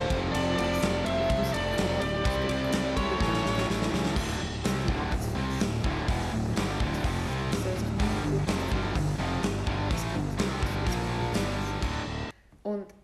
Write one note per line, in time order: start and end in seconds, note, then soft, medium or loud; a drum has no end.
0.00 0.19 A4 medium
0.00 0.18 C5 medium
0.09 0.30 F1 medium
0.09 0.80 F2 loud
0.09 0.80 C3 medium
0.09 0.81 F3 loud
0.09 kick loud
0.09 ride medium
0.32 0.54 F1 loud
0.32 0.55 A4 medium
0.32 0.55 D5 loud
0.32 ride loud
0.56 0.78 F1 medium
0.56 1.02 A4 medium
0.56 1.05 D5 loud
0.56 ride medium
0.81 1.02 F1 loud
0.81 1.99 F2 medium
0.81 2.00 C3 medium
0.81 2.00 F3 medium
0.81 snare loud
0.81 ride loud
1.05 1.26 F1 medium
1.05 1.50 C5 medium
1.05 1.53 E5 loud
1.05 ride medium
1.30 1.50 C2 loud
1.30 kick loud
1.30 ride medium
1.53 1.74 F1 medium
1.53 1.98 A4 medium
1.53 1.99 D5 medium
1.53 ride medium
1.77 1.98 F1 medium
1.77 2.00 F2 medium
1.77 2.00 C3 medium
1.77 2.01 F3 medium
1.77 snare loud
1.77 ride loud
2.00 2.22 D1 loud
2.00 2.93 G4 medium
2.00 2.92 D5 medium
2.00 ride medium
2.24 2.45 C2 loud
2.24 2.95 C3 loud
2.24 2.95 G3 medium
2.24 2.94 C4 loud
2.24 kick loud
2.24 ride loud
2.49 2.69 C2 medium
2.49 ride medium
2.73 2.94 C2 medium
2.73 snare loud
2.73 ride loud
2.95 3.17 C2 medium
2.95 3.18 C3 medium
2.95 3.19 G3 medium
2.95 3.19 C4 medium
2.95 3.64 A4 medium
2.95 3.64 C#5 medium
2.95 kick medium
2.95 ride medium
3.19 3.41 A1 medium
3.19 3.90 A2 medium
3.19 3.91 E3 medium
3.19 3.90 A3 loud
3.19 kick loud
3.19 snare medium
3.34 snare medium
3.46 3.65 A1 medium
3.46 snare medium
3.58 snare medium
3.70 3.89 A1 medium
3.70 snare medium
3.82 snare medium
3.91 4.13 C#2 medium
3.91 4.15 A2 medium
3.91 4.15 E3 medium
3.91 4.14 A3 medium
3.91 snare loud
4.05 snare loud
4.16 4.39 D1 loud
4.16 4.39 D2 loud
4.16 4.39 A2 loud
4.16 4.40 D3 loud
4.16 kick loud
4.16 crash loud
4.40 4.63 D1 medium
4.40 4.59 D2 medium
4.40 4.60 A2 medium
4.64 4.87 C2 loud
4.64 4.87 C3 medium
4.64 4.87 G3 loud
4.64 4.88 C4 loud
4.64 snare loud
4.64 open hi-hat medium
4.88 5.10 D1 medium
4.88 5.10 D2 medium
4.88 5.10 A2 medium
4.88 5.12 D3 medium
4.88 kick loud
5.11 5.34 D1 medium
5.11 5.31 D2 medium
5.11 5.31 A2 medium
5.11 kick medium
5.11 open hi-hat medium
5.35 5.58 C2 medium
5.35 5.59 C3 loud
5.35 5.59 G3 medium
5.35 5.59 C4 loud
5.60 5.83 D1 medium
5.60 5.79 D2 medium
5.60 5.79 A2 medium
5.60 snare loud
5.60 open hi-hat medium
5.83 6.07 D1 medium
5.83 6.07 D2 medium
5.83 6.07 A2 medium
5.83 6.07 D3 loud
5.83 kick loud
6.08 6.30 E1 loud
6.08 6.31 E2 loud
6.08 6.31 B2 loud
6.08 6.31 E3 loud
6.08 kick loud
6.08 open hi-hat medium
6.32 6.55 D1 medium
6.32 6.51 D2 medium
6.32 6.51 A2 medium
6.56 6.79 G1 loud
6.56 6.79 G2 loud
6.56 6.79 D3 loud
6.56 6.79 G3 loud
6.56 snare loud
6.56 open hi-hat medium
6.80 7.03 D1 medium
6.80 7.03 D2 medium
6.80 7.03 A2 medium
6.80 7.04 D3 medium
6.80 kick loud
7.04 7.26 F1 loud
7.04 7.27 F2 loud
7.04 7.26 C3 loud
7.04 7.27 F3 loud
7.04 kick loud
7.04 open hi-hat medium
7.28 7.50 C2 loud
7.28 7.51 C3 medium
7.28 7.51 G3 medium
7.28 7.51 C4 loud
7.52 7.74 D1 medium
7.52 7.71 D2 medium
7.52 7.71 A2 medium
7.52 snare loud
7.52 open hi-hat medium
7.76 7.98 D1 medium
7.76 7.95 D2 medium
7.76 7.95 A2 medium
7.99 8.22 G1 loud
7.99 8.22 G2 loud
7.99 8.22 D3 loud
7.99 8.23 G3 loud
7.99 kick loud
7.99 open hi-hat medium
8.23 8.46 G1 medium
8.23 8.42 G2 medium
8.23 8.42 D3 medium
8.47 8.69 F1 medium
8.47 8.70 F2 medium
8.47 8.70 C3 loud
8.47 8.70 F3 loud
8.47 snare loud
8.47 open hi-hat medium
8.70 8.94 G1 medium
8.70 8.94 G2 medium
8.70 8.94 D3 loud
8.70 8.94 G3 loud
8.70 kick loud
8.95 9.18 G1 medium
8.95 9.14 G2 medium
8.95 9.14 D3 medium
8.95 kick medium
8.95 open hi-hat medium
9.18 9.41 F1 medium
9.18 9.41 F2 medium
9.18 9.42 C3 loud
9.18 9.42 F3 loud
9.42 9.65 G1 medium
9.42 9.61 G2 medium
9.42 9.62 D3 medium
9.42 snare loud
9.42 open hi-hat medium
9.66 9.89 G1 loud
9.66 9.89 G2 loud
9.66 9.89 D3 medium
9.66 9.90 G3 loud
9.66 kick loud
9.89 10.13 A1 medium
9.89 10.13 A2 medium
9.89 10.13 E3 loud
9.89 10.14 A3 loud
9.89 kick loud
9.89 open hi-hat medium
10.14 10.37 G1 medium
10.14 10.33 G2 medium
10.14 10.34 D3 medium
10.37 10.61 C2 loud
10.37 10.61 C3 loud
10.37 10.61 G3 loud
10.37 10.62 C4 loud
10.37 snare loud
10.37 open hi-hat medium
10.62 10.85 G1 medium
10.62 10.85 G2 medium
10.62 10.86 D3 loud
10.62 10.86 G3 loud
10.62 kick loud
10.86 11.31 A#1 medium
10.86 11.33 A#2 medium
10.86 11.33 F3 loud
10.86 11.34 A#3 loud
10.86 kick medium
10.86 open hi-hat medium
11.33 11.79 G1 medium
11.33 11.81 G2 medium
11.33 11.81 D3 medium
11.33 11.82 G3 loud
11.33 snare loud
11.33 open hi-hat medium
11.82 11.98 D1 medium
11.82 12.01 D2 medium
11.82 12.01 A2 medium
11.82 12.02 D3 medium
11.82 kick loud
11.82 crash medium
12.07 12.22 D1 medium